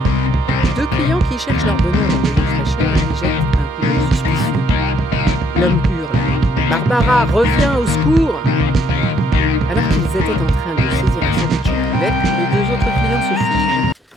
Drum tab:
SD |----o---------oo|----o-------o---|----o-----------|----o-------o---|
T2 |----------o-o---|----------o---oo|----------o-o--o|----------o---oo|
FT |o-oo-oo-o-oo-o--|o-oo-oo-o--o-o--|o-oo-oo-o-oo-o--|o-oo-oo-o--o-o--|
BD |o---o---o---o---|o---o---o---o---|o---o---o---o---|o---o---o---o---|

SD |----o---------oo|----o-----------|
T2 |----------o-o---|--o---o-----o--o|
FT |o-oo-oo-o-oo-o--|o--o--o--o---o--|
BD |o---o---o---o---|o---o---o-------|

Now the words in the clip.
Deux clients qui cherchent leur bonheur au rayon fraîcheur lui jettent un coup d'œil suspicieux. L'homme hurle. Barbara, reviens au secours Alors qu'ils étaient en train de saisir un sandwich au poulet, les deux autres clients se figent.